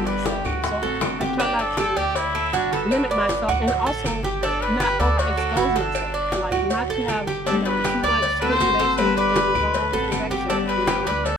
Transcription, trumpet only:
0.07 0.28 B4 medium
0.26 0.47 G4 medium
0.45 1.21 F#4 medium
1.41 1.58 G4 loud
1.60 1.77 A4 loud
1.79 1.99 A4 loud
1.97 2.17 G4 loud
2.16 2.55 E4 loud
2.54 2.74 D4 loud
2.72 3.48 B3 medium
4.43 4.63 A4 loud
4.62 4.80 B4 loud
4.80 5.01 B4 loud
5.00 5.20 A4 loud
5.18 5.59 F#4 loud
5.57 5.78 E4 medium
5.77 6.52 D4 medium
7.47 7.55 A4 loud
7.66 8.01 B4 loud
8.03 8.38 D5 loud
8.41 8.98 C5 loud
8.97 9.16 B4 loud
9.17 10.27 B4 loud
10.48 10.57 A4 loud
10.67 11.03 B4 loud
11.06 11.26 B4 loud
11.25 11.36 A4 loud

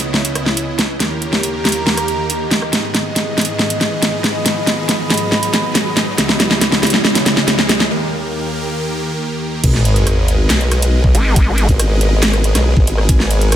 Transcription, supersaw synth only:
0.00 0.99 C#2 medium
0.00 0.99 C#3 medium
0.00 0.96 B3 medium
0.00 0.99 E4 medium
0.00 0.96 D#5 medium
1.00 2.71 D#2 medium
1.00 2.71 D#3 medium
1.00 2.71 A#3 medium
1.00 2.71 G4 medium
1.00 2.71 A#4 medium
2.73 6.15 G#2 medium
2.73 6.15 D#3 medium
2.73 7.87 B3 medium
2.73 6.15 G#4 medium
2.73 7.87 D#5 medium
6.18 7.89 C#2 medium
6.18 7.89 C#3 medium
6.18 7.89 E4 medium
7.91 9.62 D#2 medium
7.91 9.62 D#3 medium
7.91 9.62 A#3 medium
7.91 9.62 G4 medium
7.91 9.62 A#4 medium
9.64 13.55 G#3 medium
9.64 13.55 G#4 medium
9.64 13.55 A#4 medium
9.64 13.55 B4 medium
9.64 13.08 D#5 medium
13.09 13.55 G#5 medium

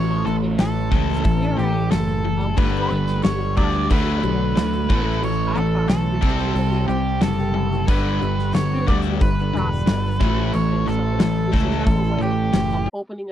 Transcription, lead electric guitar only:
0.00 0.24 C#5 loud
0.26 0.35 A4 medium
0.60 1.58 A4 medium
1.58 1.91 G4 medium
1.91 2.60 A4 medium
2.58 3.23 B4 medium
3.24 3.57 C#5 medium
3.57 3.91 D5 medium
3.91 5.24 B4 medium
5.24 5.58 C#5 loud
5.57 5.88 A4 medium
5.89 6.85 A4 medium
6.88 7.22 G4 medium
7.23 7.85 A4 medium
7.89 8.54 B4 medium
8.54 8.88 C#5 medium
8.88 8.97 D5 medium
9.21 10.54 B4 medium
10.55 10.89 C#5 medium
10.88 11.21 A4 medium
11.22 12.22 A4 medium
12.22 12.90 G4 medium

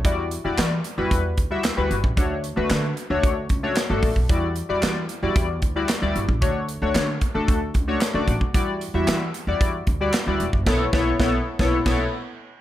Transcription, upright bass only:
0.05 0.35 E2 medium
0.45 0.55 E2 medium
0.58 0.78 E3 loud
0.98 1.08 E2 medium
1.11 1.38 E2 medium
1.38 1.58 D2 medium
1.77 1.88 D2 medium
1.91 2.01 G1 medium
2.04 2.14 A1 medium
2.17 2.48 D2 loud
2.57 2.67 D2 medium
2.70 2.91 D3 loud
3.10 3.20 D2 medium
3.23 3.44 D2 loud
3.50 3.70 C#2 medium
3.90 4.00 G1 medium
4.03 4.13 A1 medium
4.16 4.26 B1 medium
4.29 4.60 E2 medium
4.69 4.80 E2 medium
4.83 5.03 E3 medium
5.23 5.33 E2 medium
5.36 5.62 E2 medium
5.62 5.83 D2 medium
6.02 6.12 D2 medium
6.16 6.26 G1 medium
6.29 6.42 A1 medium
6.42 6.73 D2 medium
6.82 6.92 D2 medium
6.95 7.15 D3 loud
7.35 7.45 D2 medium
7.48 7.69 D2 medium
7.75 7.95 C#2 medium
8.14 8.25 C#2 medium
8.28 8.38 A1 loud
8.41 8.51 B1 medium
8.54 8.85 E2 medium
8.94 9.04 E2 medium
9.07 9.28 E3 medium
9.47 9.57 E2 medium
9.61 9.81 E2 medium
9.87 10.08 D2 medium
10.27 10.37 D2 medium
10.40 10.50 E1 medium
10.53 10.66 F#1 medium
10.66 10.85 B1 medium
10.93 11.11 B1 loud
11.19 11.38 B1 medium
11.59 11.78 B1 loud
11.86 12.04 B1 medium

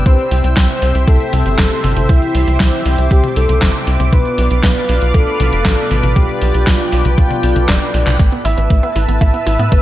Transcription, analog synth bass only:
0.06 0.17 C2 loud
0.31 0.42 C2 medium
0.44 0.55 C2 medium
0.57 0.68 C2 loud
0.82 0.93 C2 loud
0.95 1.06 C2 medium
1.08 1.19 C2 loud
1.33 1.44 C2 medium
1.46 1.57 G1 medium
1.58 1.69 G1 loud
1.84 1.95 G1 medium
1.97 2.08 G1 medium
2.09 2.20 C2 loud
2.35 2.46 C2 medium
2.48 2.58 C2 medium
2.60 2.71 C2 loud
2.86 2.97 C2 medium
2.98 3.09 C2 medium
3.11 3.22 C2 loud
3.36 3.47 C2 medium
3.49 3.60 C2 medium
3.62 3.73 G1 loud
3.87 3.98 C2 medium
4.00 4.11 C2 medium
4.13 4.24 B1 loud
4.38 4.49 B1 loud
4.51 4.62 B1 medium
4.64 4.74 B1 loud
4.89 5.00 B1 medium
5.02 5.13 B1 medium
5.14 5.25 B1 loud
5.40 5.51 B1 medium
5.53 5.64 F1 medium
5.65 5.76 A1 loud
5.91 6.02 A1 medium
6.04 6.15 A1 medium
6.16 6.27 B1 loud
6.42 6.53 B1 loud
6.55 6.65 B1 medium
6.67 6.78 B1 loud
6.93 7.03 B1 medium
7.05 7.16 B1 medium
7.18 7.29 B1 loud
7.43 7.54 B1 medium
7.56 7.67 B1 medium
7.69 7.80 F1 loud
7.94 8.05 B1 medium
8.07 8.18 B1 medium
8.20 8.30 A1 loud
8.45 8.56 A1 medium
8.58 8.69 A1 medium
8.70 8.81 A1 loud
8.96 9.07 A1 loud
9.08 9.19 A1 medium
9.21 9.32 A1 loud
9.47 9.58 A1 medium
9.59 9.70 A2 medium
9.72 9.81 G1 loud

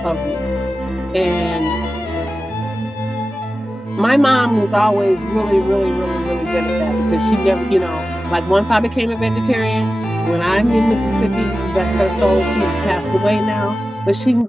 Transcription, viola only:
0.03 0.15 E4 soft
0.14 0.26 C4 soft
0.24 0.34 E4 soft
0.35 0.47 C4 soft
0.46 0.58 E4 soft
0.56 0.68 C4 soft
0.67 0.76 E4 soft
0.77 0.88 C4 medium
0.87 1.00 E4 soft
0.98 1.10 C4 soft
1.09 1.18 E4 soft
1.19 1.31 D4 medium
1.30 1.42 F4 soft
1.40 1.53 D4 medium
1.51 1.62 F4 soft
1.63 1.75 D4 medium
1.74 1.86 F4 soft
1.84 1.96 D4 medium
1.95 2.06 F4 soft
2.07 2.19 E4 soft
2.18 2.30 D4 soft
2.29 2.41 E4 soft
2.40 2.51 D4 soft
2.51 2.63 A3 soft
2.62 2.75 C4 soft
2.73 2.86 A3 soft
2.84 2.95 C4 soft
2.96 3.09 A3 soft
3.08 3.20 C4 soft
3.19 3.31 A3 soft
3.30 3.41 C4 soft
3.41 3.55 A3 soft
3.53 3.66 C4 soft
3.64 3.77 A3 soft
3.75 3.85 C4 soft
3.86 4.31 A3 soft
4.30 4.76 C4 medium
4.75 5.18 B3 medium
5.18 5.62 A3 soft
5.60 6.46 C4 medium
6.47 7.36 A3 medium
7.34 7.79 B3 medium
7.79 8.90 C4 medium
9.15 10.05 A3 medium
10.03 10.46 E3 medium
10.46 10.91 A3 medium
10.90 11.74 G3 medium
11.75 12.17 F3 medium
12.17 13.06 D4 medium
13.04 14.19 C4 medium

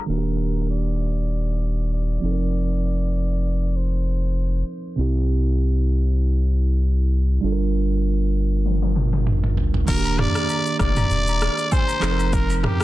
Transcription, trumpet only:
0.09 0.66 A#4 medium
0.70 1.89 D5 loud
1.93 3.78 D5 loud
3.76 4.68 C5 medium
9.88 10.20 A#4 loud
10.19 10.80 D5 loud
10.80 11.74 D5 loud
11.72 12.35 C5 loud
12.33 12.57 A#4 loud
12.57 12.65 A#4 medium
12.64 12.84 G4 loud

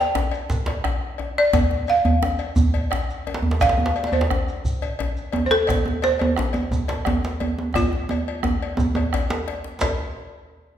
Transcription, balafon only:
0.00 0.98 G5 loud
1.38 1.91 D5 loud
1.90 3.58 F5 loud
3.61 4.08 F5 loud
4.07 4.13 D5 medium
4.13 4.78 C5 medium
5.46 5.52 C5 medium
5.51 5.99 A4 loud
6.04 7.80 C5 loud
7.76 9.43 F4 medium

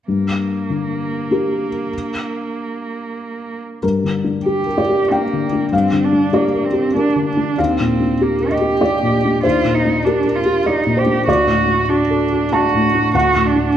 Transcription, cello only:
0.08 3.58 A#3 soft
4.46 5.13 G4 soft
5.11 5.73 A#3 soft
5.73 6.06 C4 soft
6.04 6.36 D4 soft
6.34 6.66 A#3 soft
6.65 6.95 C4 soft
6.96 7.26 D4 soft
7.27 7.61 D4 soft
7.59 8.24 C4 soft
8.22 8.53 A#3 soft
8.52 9.43 G4 medium
9.44 9.76 F4 soft
9.75 10.06 D#4 soft
10.04 10.37 D4 soft
10.36 10.68 F4 soft
10.66 10.99 D#4 soft
10.98 11.27 G4 medium
11.28 11.91 F#4 medium
11.89 12.55 D4 soft
12.53 13.14 F#4 medium
13.15 13.47 F#4 medium
13.46 13.76 D4 soft

